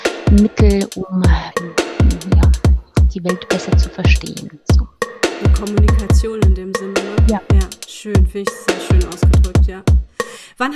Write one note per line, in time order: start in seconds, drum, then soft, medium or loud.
0.05 finger snap loud
0.05 snare loud
0.05 closed hi-hat medium
0.27 kick medium
0.38 closed hi-hat medium
0.59 kick medium
0.70 closed hi-hat medium
0.81 closed hi-hat medium
0.92 closed hi-hat medium
1.24 kick loud
1.24 closed hi-hat medium
1.57 cross-stick medium
1.57 closed hi-hat medium
1.78 finger snap loud
1.78 snare loud
1.78 closed hi-hat medium
2.00 kick loud
2.11 closed hi-hat medium
2.21 closed hi-hat medium
2.32 kick loud
2.43 kick loud
2.43 closed hi-hat medium
2.54 closed hi-hat medium
2.65 kick loud
2.65 closed hi-hat medium
2.97 kick loud
2.97 closed hi-hat medium
3.29 cross-stick medium
3.29 closed hi-hat medium
3.50 finger snap medium
3.50 snare loud
3.50 closed hi-hat medium
3.72 kick loud
3.83 closed hi-hat medium
4.05 kick medium
4.16 closed hi-hat medium
4.26 closed hi-hat medium
4.37 closed hi-hat medium
4.69 kick loud
4.69 closed hi-hat medium
5.02 cross-stick medium
5.02 closed hi-hat medium
5.23 finger snap loud
5.23 snare loud
5.23 closed hi-hat medium
5.45 kick loud
5.56 closed hi-hat medium
5.67 closed hi-hat medium
5.77 kick medium
5.88 kick loud
5.88 cross-stick loud
5.88 closed hi-hat medium
5.99 closed hi-hat medium
6.10 kick loud
6.10 closed hi-hat medium
6.42 kick loud
6.42 closed hi-hat medium
6.75 cross-stick medium
6.75 closed hi-hat medium
6.96 finger snap medium
6.96 snare loud
6.96 closed hi-hat medium
7.18 kick loud
7.29 closed hi-hat medium
7.50 kick medium
7.61 closed hi-hat medium
7.72 closed hi-hat medium
7.82 closed hi-hat medium
8.15 kick loud
8.15 closed hi-hat medium
8.47 cross-stick medium
8.47 closed hi-hat medium
8.68 finger snap medium
8.68 snare loud
8.68 closed hi-hat medium
8.90 kick loud
9.01 closed hi-hat medium
9.12 closed hi-hat medium
9.23 kick medium
9.33 kick loud
9.33 closed hi-hat medium
9.44 closed hi-hat medium
9.55 kick loud
9.55 closed hi-hat medium
9.87 kick loud
9.87 closed hi-hat medium
10.20 cross-stick medium
10.20 closed hi-hat medium